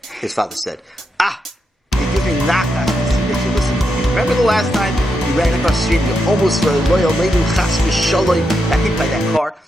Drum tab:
CC |----------------|x-x-x-x-x-x-x-x-|x-x-x-x-x-x-x-x-|x-x-x-x-x-x-x-x-|
HH |x---x---x---x---|----------------|----------------|----------------|
SD |----------------|---o----o-------|--------o-------|---o----o-------|
BD |----------------|o-o-------o---o-|o-o-------o---o-|o-o-------o---o-|

CC |x-x-x-x-x-x-x-x-|
HH |----------------|
SD |--------o-------|
BD |o-o-------o-----|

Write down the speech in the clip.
his father said. Ah, it gives me nachas to see that you're listening to me. Remember the last time you ran across the street and you almost got hit by that car?